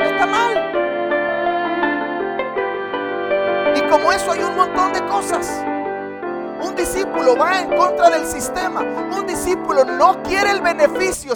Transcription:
Already playing: double bass E2, harmonium E3 D4 G4, cello G4
0.01 felt piano D4, hollow-body jazz guitar E5
0.19 felt piano D4
0.37 felt piano G4
0.56 hollow-body jazz guitar E5
0.73 double bass D2, harmonium D3 C4 F4, felt piano F4, cello F4, hollow-body jazz guitar D5
0.91 felt piano F4
1.10 felt piano D4, hollow-body jazz guitar D5
1.28 felt piano E5
1.46 hollow-body jazz guitar F5
1.65 felt piano E4
1.83 felt piano D4, hollow-body jazz guitar A5
2.01 felt piano D4
2.20 felt piano G4
2.39 hollow-body jazz guitar C5
2.56 double bass G1, harmonium G3 B4, felt piano G4, cello G4, hollow-body jazz guitar B4
2.74 felt piano G4
2.93 felt piano D4, hollow-body jazz guitar B4
3.11 felt piano F4
3.31 hollow-body jazz guitar D5
3.47 felt piano F4
3.65 felt piano D4, hollow-body jazz guitar D5
3.84 felt piano D4
4.02 felt piano G4
4.38 cello F4, felt piano G4, harmonium G4
4.56 felt piano G4
4.74 felt piano D4, cello E4
4.93 felt piano F4
5.12 cello D4
5.29 felt piano F4
5.48 felt piano D4
5.67 felt piano D4
5.85 felt piano G4
6.22 double bass D2, harmonium D3 F3 C4 G4 E5, felt piano F4
6.59 felt piano D4
6.77 felt piano F4, hollow-body jazz guitar B4
6.96 felt piano D4
7.14 felt piano E4, hollow-body jazz guitar B4
7.36 hollow-body jazz guitar C5
7.51 felt piano D4
7.69 felt piano F4, hollow-body jazz guitar D5
7.87 felt piano A4
8.06 double bass D2, harmonium B3, felt piano E4, hollow-body jazz guitar B4
8.42 felt piano C4
8.61 felt piano E4, hollow-body jazz guitar A4
8.79 felt piano D4, hollow-body jazz guitar B4
8.97 felt piano E4, hollow-body jazz guitar A4
9.17 hollow-body jazz guitar G4
9.33 felt piano D4
9.51 felt piano E4
9.69 felt piano G4
9.88 double bass D2, harmonium F3 C4, felt piano F4
10.24 felt piano D4
10.42 felt piano F4, hollow-body jazz guitar C5
10.61 felt piano D4
10.80 felt piano E4
10.95 hollow-body jazz guitar B4

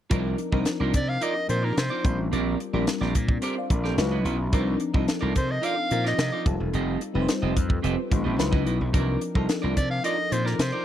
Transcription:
0.10 slap bass C2, fm electric piano F3 C4 D4 D#4 A#4, clean electric guitar D#4 F4 A#4 D5, kick, closed hi-hat
0.38 muted clean electric guitar stroke, closed hi-hat
0.52 slap bass C2, fm electric piano F3 C4 D4 D#4 A#4, clean electric guitar D#4 F4 A#4 D#5, kick
0.65 muted clean electric guitar stroke, snare, closed hi-hat
0.80 slap bass C2, clean electric guitar D#4 F4 A#4 D5
0.94 slap bass C3, soprano saxophone D5, muted clean electric guitar stroke, kick, closed hi-hat
1.07 soprano saxophone F5, muted clean electric guitar stroke
1.21 clean electric guitar D#4 F4 A#4 D5, soprano saxophone D#5, closed hi-hat
1.35 muted clean electric guitar stroke
1.48 slap bass A#2, fm electric piano F3 C4 D4 D#4 A#4, soprano saxophone C5, muted clean electric guitar stroke, closed hi-hat
1.62 clean electric guitar D#4 F4 A#4 D5, soprano saxophone A#4
1.76 slap bass C3, soprano saxophone C5, muted clean electric guitar stroke, snare, closed hi-hat
1.90 clean electric guitar D#4 F4 A#4 D5
2.03 slap bass A#1, fm electric piano G3 C4 D4 F4 A#4, muted clean electric guitar stroke, kick, closed hi-hat
2.18 slap bass A1, muted clean electric guitar stroke
2.32 slap bass A#1, clean electric guitar C4 G4 A#4 D5, closed hi-hat
2.59 muted clean electric guitar stroke, closed hi-hat
2.73 slap bass A#1, fm electric piano G3 C4 D4 F4 A#4, clean electric guitar C4 G4 A#4 D5
2.87 muted clean electric guitar stroke, snare, closed hi-hat
3.01 slap bass A#1, clean electric guitar C4 G4 A#4 D5, snare
3.15 slap bass A#2, muted clean electric guitar stroke, kick, closed hi-hat
3.28 muted clean electric guitar stroke, kick
3.42 clean electric guitar C4 G4 A#4 D5, fm electric piano A4 C5, closed hi-hat
3.56 fm electric piano D5 F5, muted clean electric guitar stroke
3.70 slap bass A#1, fm electric piano A#4 D5, muted clean electric guitar stroke, kick, closed hi-hat
3.84 clean electric guitar C4 G4 A#4 D5, fm electric piano A4 C5, snare
3.98 slap bass C#2, fm electric piano F#3 C#4 D#4 E4 B4, muted clean electric guitar stroke, snare, closed hi-hat
4.11 clean electric guitar E4 F#4 B4 D#5
4.24 slap bass B1, clean electric guitar E4 F#4 B4 D#5, closed hi-hat
4.39 muted clean electric guitar stroke
4.53 slap bass C2, fm electric piano F3 C4 D4 D#4 A#4, clean electric guitar D#4 F4 A#4 D5, kick, closed hi-hat
4.80 muted clean electric guitar stroke, closed hi-hat
4.94 slap bass C2, fm electric piano F3 C4 D4 D#4 A4, clean electric guitar D#4 F4 A#4 D#5, kick
5.07 muted clean electric guitar stroke, snare, closed hi-hat
5.21 slap bass C2, clean electric guitar D#4 F4 A#4 D5
5.34 slap bass C3, soprano saxophone C5, muted clean electric guitar stroke, kick, closed hi-hat
5.48 soprano saxophone D#5, muted clean electric guitar stroke
5.62 clean electric guitar D#4 F4 A#4 D5, soprano saxophone F5, closed hi-hat
5.76 muted clean electric guitar stroke
5.90 slap bass A#2, fm electric piano F3 C4 D#4 F4 A#4, muted clean electric guitar stroke, closed hi-hat
6.04 clean electric guitar D#4 F4 A#4 D5, soprano saxophone D#5, snare
6.18 slap bass C3, muted clean electric guitar stroke, snare, closed hi-hat
6.32 clean electric guitar D#4 F4 A#4 D5
6.45 slap bass F1, fm electric piano G3 C4 D#4 F4 A4, muted clean electric guitar stroke, kick, closed hi-hat
6.60 slap bass E1, muted clean electric guitar stroke
6.73 slap bass F1, clean electric guitar C4 G4 A4 D#5, closed hi-hat
7.01 muted clean electric guitar stroke, closed hi-hat
7.14 slap bass F1, fm electric piano G3 C4 D#4 F4 B4, clean electric guitar C4 G4 A4 D#5
7.22 fm electric piano C5
7.28 muted clean electric guitar stroke, snare, closed hi-hat
7.42 slap bass F1, clean electric guitar C4 G4 A4 D#5
7.55 slap bass F2, muted clean electric guitar stroke, kick, closed hi-hat
7.69 muted clean electric guitar stroke, kick
7.82 slap bass F1, clean electric guitar C4 G4 A4 D#5, closed hi-hat
7.96 muted clean electric guitar stroke
8.10 slap bass A1, fm electric piano G3 C4 D#4 F4 C5, muted clean electric guitar stroke, kick, closed hi-hat
8.24 slap bass A1, clean electric guitar C4 G4 A4 D#5
8.38 slap bass C#2, fm electric piano F#3 C#4 D#4 E4 B4, muted clean electric guitar stroke, snare, closed hi-hat
8.52 slap bass C#2, clean electric guitar E4 F#4 B4 D#5, kick
8.65 slap bass B1, clean electric guitar E4 F#4 B4 D#5, closed hi-hat
8.80 slap bass B1, muted clean electric guitar stroke
8.93 slap bass C2, fm electric piano F3 C4 D4 D#4 A#4, clean electric guitar D#4 F4 A#4 D5, kick, closed hi-hat
9.21 muted clean electric guitar stroke, closed hi-hat
9.34 slap bass C2, fm electric piano F3 C4 D4 D#4 A4, clean electric guitar D#4 F4 A#4 D#5, kick
9.48 muted clean electric guitar stroke, snare, closed hi-hat
9.62 slap bass C2, clean electric guitar D#4 F4 A#4 D5
9.76 slap bass C3, soprano saxophone D5, muted clean electric guitar stroke, kick, closed hi-hat
9.90 soprano saxophone F5, muted clean electric guitar stroke
10.04 clean electric guitar D#4 F4 A#4 D5, soprano saxophone D#5, closed hi-hat
10.18 muted clean electric guitar stroke
10.31 slap bass A#2, fm electric piano F3 C4 D4 D#4 C5, soprano saxophone C5, muted clean electric guitar stroke, closed hi-hat
10.45 clean electric guitar D#4 F4 A#4 D5, soprano saxophone A#4, snare
10.59 slap bass C3, soprano saxophone C5, muted clean electric guitar stroke, snare, closed hi-hat
10.72 clean electric guitar D#4 F4 A#4 D5

